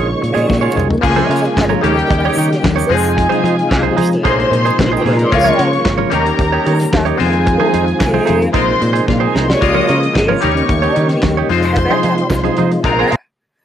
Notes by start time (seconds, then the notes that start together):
Already playing: A#1 C#3 F3 G#3 A#3 C#4 D#4 G#4 C#5 C#6
0.08 muted clean electric guitar stroke
0.22 A#2, muted clean electric guitar stroke, closed hi-hat
0.34 A#2 F4 G#4 C#5, closed hi-hat
0.49 A#2, muted clean electric guitar stroke, kick, snare, muted conga, high conga
0.61 F4 G#4 C#5
0.76 C2 F4 G#4 C#5, mid tom, muted conga, low conga
0.91 floor tom
1.01 C#2 C#3 F3 G#3 A#3 C#4 F4 G#4 G#5, muted clean electric guitar stroke, kick, crash, muted conga
1.16 F4 A#4 C#5, closed hi-hat, high conga
1.29 C#3 F4 A#4 C#5, closed hi-hat
1.45 closed hi-hat
1.56 G#1, muted clean electric guitar stroke, kick, snare, clap, muted conga
1.69 F4 A#4 C#5, high conga
1.81 D#2 C#3 D#3 G3 A#3 C#4 D#4 G4 C#5 G5, closed hi-hat, low conga
1.99 closed hi-hat
2.10 D#2, muted clean electric guitar stroke, kick, closed hi-hat, muted conga
2.25 D#4 G4 C#5
2.37 D#3 D#4 G4 C#5, closed hi-hat, muted conga
2.53 snare, closed hi-hat
2.63 D#2, muted clean electric guitar stroke, kick, snare, clap, muted conga, high conga
2.76 D#4 G4 C#5, closed hi-hat
2.89 F2 C3 F3 G#3 C4 D#4 F4 G#4 G#5, muted clean electric guitar stroke, open hi-hat, low conga
3.04 muted clean electric guitar stroke, closed hi-hat
3.17 muted clean electric guitar stroke, kick, closed hi-hat, muted conga
3.29 D#4 G#4 C5, closed hi-hat, high conga
3.44 F3 D#4 G#4 C5, closed hi-hat, muted conga
3.59 closed hi-hat
3.71 C2, muted clean electric guitar stroke, kick, snare, clap
3.83 D#4 G#4 C5, high conga
3.97 F3 D#4 G#4 C5, closed hi-hat, muted conga, low conga
4.11 muted clean electric guitar stroke, closed hi-hat
4.23 A#1 F3 G#3 A#3 C4 D#4 G#4 C5 C6, kick, closed hi-hat
4.36 muted clean electric guitar stroke, closed hi-hat
4.51 A#2, muted clean electric guitar stroke, closed hi-hat, muted conga
4.65 D#4 G#4 C5, closed hi-hat
4.78 A#1, muted clean electric guitar stroke, kick, snare, clap, muted conga, high conga
4.92 D#4 G#4 C5
4.98 G4 G5
5.05 A#2 D#4 G#4 C5 G#5, open hi-hat, low conga
5.15 A#4 A#5, closed hi-hat
5.24 C5 C6
5.32 C#2 C#3 F3 G#3 A#3 C#4 F4 A#4 C#5 C#6, muted clean electric guitar stroke, kick, closed hi-hat, muted conga
5.45 F4 A#4 C#5, high conga
5.59 C#3 F4 A#4 C#5, closed hi-hat
5.72 muted clean electric guitar stroke, closed hi-hat
5.85 G#1, muted clean electric guitar stroke, kick, snare, clap
5.98 F4 A#4 C#5, high conga
6.10 D#2 D#3 G3 A#3 C#4 D#4 G4 A#4 C#5 A#5, closed hi-hat, muted conga, low conga
6.26 closed hi-hat
6.39 D#2, muted clean electric guitar stroke, kick, closed hi-hat, muted conga
6.52 D#4 G4 C#5
6.66 D#3 D#4 G4 C#5, closed hi-hat
6.80 muted clean electric guitar stroke, snare, closed hi-hat
6.93 D#2, muted clean electric guitar stroke, kick, snare, clap, muted conga, high conga
7.05 D#4 G4 C#5, closed hi-hat
7.17 F2 F3 G#3 C4 D#4 F4 G#4 C5 G#5, open hi-hat, low conga
7.33 muted clean electric guitar stroke, closed hi-hat
7.46 muted clean electric guitar stroke, kick, closed hi-hat
7.60 D#4 G#4 C5, high conga
7.73 F2 D#4 G#4 C5, closed hi-hat, muted conga
7.88 closed hi-hat
7.99 C2, muted clean electric guitar stroke, kick, snare, clap, muted conga
8.14 D#4 G#4 C5, high conga
8.25 F2 D#4 G#4 C5, closed hi-hat, low conga
8.41 muted clean electric guitar stroke, closed hi-hat
8.53 A#1 C3 G#3 A#3 C4 D#4 F4 G#4 A#4 C5 C6, kick, closed hi-hat, high conga
8.66 muted clean electric guitar stroke
8.81 A#2, muted clean electric guitar stroke, closed hi-hat, muted conga
8.93 D#4 G#4 C5, closed hi-hat
9.08 A#2 F4 F5, kick, snare, high conga
9.17 G4 G#4 C5 G5
9.21 D#4 G#4 G#5
9.34 C2 D#4 G#4 A#4 C5 A#5, snare, low conga
9.44 C5 C6
9.50 C#5 C#6, snare
9.61 C#2 C#3 G#3 A#3 C#4 F4 A#4 D#5 D#6, muted clean electric guitar stroke, kick, closed hi-hat, muted conga
9.74 F4 A#4 C#5, high conga
9.88 C#3 F4 A#4 C#5, closed hi-hat, muted conga
10.00 muted clean electric guitar stroke, closed hi-hat
10.13 G#1, muted clean electric guitar stroke, kick, snare, clap
10.28 F4 A#4 C#5, high conga
10.41 D#2 C#3 G3 A#3 C#4 D#4 G4 A#4 C#5 C#6, closed hi-hat, muted conga, low conga
10.57 closed hi-hat
10.69 D#2, muted clean electric guitar stroke, kick, closed hi-hat
10.82 D#4 G4 C#5, closed hi-hat
10.95 D#3 D#4 G4 C#5, closed hi-hat
11.09 muted clean electric guitar stroke, snare, closed hi-hat
11.22 D#2, muted clean electric guitar stroke, kick, snare, clap, high conga
11.37 D#4 G4 C#5
11.49 F2 C3 F3 G#3 C4 D#4 F4 C5 C6, muted clean electric guitar stroke, open hi-hat, muted conga, low conga
11.63 muted clean electric guitar stroke, closed hi-hat
11.76 muted clean electric guitar stroke, kick, closed hi-hat, muted conga
11.91 D#4 G#4 C5, high conga
12.03 F3 D#4 G#4 C5, closed hi-hat
12.17 muted clean electric guitar stroke, closed hi-hat
12.30 C2, muted clean electric guitar stroke, kick, snare, clap, muted conga
12.44 D#4 G#4 C5, closed hi-hat, high conga
12.57 F3 D#4 G#4 C5, closed hi-hat, muted conga, low conga
12.71 muted clean electric guitar stroke, closed hi-hat
12.84 A#1 G#3 A#3 C4 D#4 F4 A#4 A#5, muted clean electric guitar stroke, kick, closed hi-hat, muted conga
12.99 D#4 G#4 C5
13.11 A#2 D#4 G#4 C5, closed hi-hat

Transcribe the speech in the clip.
é, o nome do projeto Maria Bonita nas Ciências. Ah, gostei, é, é muito legal esse nome. Exatamente, porque é, esse nome reverte a nossa cultura, né?